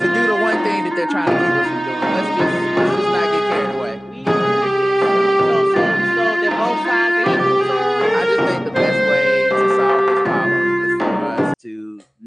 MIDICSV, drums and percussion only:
0, 0, Header, 1, 3, 480
1, 0, Start_track
1, 0, Tempo, 748130
1, 817, Time_signature, 4, 2, 24, 8
1, 7403, End_track
2, 0, Start_track
2, 0, Title_t, "Darbuka"
2, 96, Note_on_c, 9, 62, 24
2, 160, Note_off_c, 9, 62, 0
2, 213, Note_on_c, 9, 62, 26
2, 277, Note_off_c, 9, 62, 0
2, 334, Note_on_c, 9, 63, 64
2, 398, Note_off_c, 9, 63, 0
2, 576, Note_on_c, 9, 62, 25
2, 640, Note_off_c, 9, 62, 0
2, 813, Note_on_c, 9, 64, 97
2, 877, Note_off_c, 9, 64, 0
2, 935, Note_on_c, 9, 62, 27
2, 999, Note_off_c, 9, 62, 0
2, 1056, Note_on_c, 9, 62, 26
2, 1121, Note_off_c, 9, 62, 0
2, 1178, Note_on_c, 9, 62, 25
2, 1242, Note_off_c, 9, 62, 0
2, 1297, Note_on_c, 9, 63, 66
2, 1361, Note_off_c, 9, 63, 0
2, 1535, Note_on_c, 9, 64, 89
2, 1599, Note_off_c, 9, 64, 0
2, 1660, Note_on_c, 9, 62, 25
2, 1724, Note_off_c, 9, 62, 0
2, 1776, Note_on_c, 9, 64, 88
2, 1840, Note_off_c, 9, 64, 0
2, 2019, Note_on_c, 9, 62, 28
2, 2083, Note_off_c, 9, 62, 0
2, 2139, Note_on_c, 9, 62, 26
2, 2203, Note_off_c, 9, 62, 0
2, 2258, Note_on_c, 9, 63, 73
2, 2322, Note_off_c, 9, 63, 0
2, 2501, Note_on_c, 9, 62, 27
2, 2565, Note_off_c, 9, 62, 0
2, 2742, Note_on_c, 9, 64, 81
2, 2806, Note_off_c, 9, 64, 0
2, 2981, Note_on_c, 9, 62, 28
2, 3045, Note_off_c, 9, 62, 0
2, 3099, Note_on_c, 9, 62, 27
2, 3163, Note_off_c, 9, 62, 0
2, 3218, Note_on_c, 9, 63, 68
2, 3282, Note_off_c, 9, 63, 0
2, 3459, Note_on_c, 9, 64, 81
2, 3523, Note_off_c, 9, 64, 0
2, 3578, Note_on_c, 9, 62, 26
2, 3642, Note_off_c, 9, 62, 0
2, 3695, Note_on_c, 9, 64, 85
2, 3759, Note_off_c, 9, 64, 0
2, 3937, Note_on_c, 9, 62, 25
2, 4001, Note_off_c, 9, 62, 0
2, 4057, Note_on_c, 9, 62, 25
2, 4122, Note_off_c, 9, 62, 0
2, 4179, Note_on_c, 9, 63, 70
2, 4243, Note_off_c, 9, 63, 0
2, 4415, Note_on_c, 9, 62, 22
2, 4480, Note_off_c, 9, 62, 0
2, 4658, Note_on_c, 9, 64, 96
2, 4722, Note_off_c, 9, 64, 0
2, 4779, Note_on_c, 9, 62, 25
2, 4843, Note_off_c, 9, 62, 0
2, 4900, Note_on_c, 9, 62, 24
2, 4964, Note_off_c, 9, 62, 0
2, 5018, Note_on_c, 9, 62, 24
2, 5082, Note_off_c, 9, 62, 0
2, 5139, Note_on_c, 9, 63, 66
2, 5203, Note_off_c, 9, 63, 0
2, 5383, Note_on_c, 9, 64, 85
2, 5447, Note_off_c, 9, 64, 0
2, 5506, Note_on_c, 9, 62, 24
2, 5570, Note_off_c, 9, 62, 0
2, 5623, Note_on_c, 9, 64, 86
2, 5687, Note_off_c, 9, 64, 0
2, 5748, Note_on_c, 9, 62, 26
2, 5812, Note_off_c, 9, 62, 0
2, 5867, Note_on_c, 9, 62, 25
2, 5931, Note_off_c, 9, 62, 0
2, 5984, Note_on_c, 9, 62, 26
2, 6048, Note_off_c, 9, 62, 0
2, 6103, Note_on_c, 9, 63, 49
2, 6164, Note_on_c, 9, 62, 56
2, 6167, Note_off_c, 9, 63, 0
2, 6227, Note_on_c, 9, 63, 59
2, 6229, Note_off_c, 9, 62, 0
2, 6288, Note_on_c, 9, 62, 67
2, 6291, Note_off_c, 9, 63, 0
2, 6348, Note_on_c, 9, 63, 69
2, 6352, Note_off_c, 9, 62, 0
2, 6408, Note_on_c, 9, 62, 69
2, 6412, Note_off_c, 9, 63, 0
2, 6465, Note_on_c, 9, 63, 79
2, 6472, Note_off_c, 9, 62, 0
2, 6523, Note_on_c, 9, 62, 80
2, 6529, Note_off_c, 9, 63, 0
2, 6584, Note_on_c, 9, 64, 92
2, 6587, Note_off_c, 9, 62, 0
2, 6648, Note_off_c, 9, 64, 0
2, 6711, Note_on_c, 9, 62, 26
2, 6775, Note_off_c, 9, 62, 0
2, 7069, Note_on_c, 9, 63, 58
2, 7133, Note_off_c, 9, 63, 0
2, 7304, Note_on_c, 9, 64, 84
2, 7368, Note_off_c, 9, 64, 0
2, 7403, End_track
3, 0, Start_track
3, 0, Title_t, "Frame drum"
3, 336, Note_on_c, 9, 64, 67
3, 400, Note_off_c, 9, 64, 0
3, 815, Note_on_c, 9, 64, 91
3, 879, Note_off_c, 9, 64, 0
3, 1299, Note_on_c, 9, 64, 68
3, 1363, Note_off_c, 9, 64, 0
3, 1535, Note_on_c, 9, 64, 82
3, 1599, Note_off_c, 9, 64, 0
3, 1777, Note_on_c, 9, 64, 89
3, 1841, Note_off_c, 9, 64, 0
3, 2255, Note_on_c, 9, 64, 63
3, 2319, Note_off_c, 9, 64, 0
3, 2738, Note_on_c, 9, 64, 84
3, 2802, Note_off_c, 9, 64, 0
3, 3219, Note_on_c, 9, 64, 66
3, 3284, Note_off_c, 9, 64, 0
3, 3461, Note_on_c, 9, 64, 78
3, 3526, Note_off_c, 9, 64, 0
3, 3697, Note_on_c, 9, 64, 91
3, 3761, Note_off_c, 9, 64, 0
3, 4178, Note_on_c, 9, 64, 64
3, 4242, Note_off_c, 9, 64, 0
3, 4658, Note_on_c, 9, 64, 87
3, 4723, Note_off_c, 9, 64, 0
3, 5141, Note_on_c, 9, 64, 64
3, 5206, Note_off_c, 9, 64, 0
3, 5377, Note_on_c, 9, 64, 80
3, 5441, Note_off_c, 9, 64, 0
3, 5621, Note_on_c, 9, 64, 90
3, 5685, Note_off_c, 9, 64, 0
3, 6099, Note_on_c, 9, 64, 62
3, 6163, Note_off_c, 9, 64, 0
3, 6577, Note_on_c, 9, 64, 74
3, 6642, Note_off_c, 9, 64, 0
3, 7057, Note_on_c, 9, 64, 65
3, 7121, Note_off_c, 9, 64, 0
3, 7299, Note_on_c, 9, 64, 76
3, 7363, Note_off_c, 9, 64, 0
3, 7403, End_track
0, 0, End_of_file